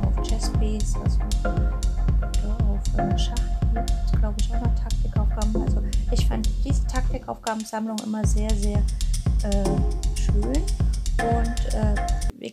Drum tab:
HH |--x---x---x---x-|--x---x---x---x-|--x---x---x---x-|--x---x---xx--x-|
SH |----------------|----------------|----------------|----------------|
BD |o---o---o---o---|o---o---o---o---|o---o---o---o---|o---o-----------|

HH |--x---x---x---x-|--x---x---x---x-|
SH |-x-x-x-x-x-x-x-x|-x-x-x-x-x-x-x-x|
BD |o---o---o---o---|o---o---o---o---|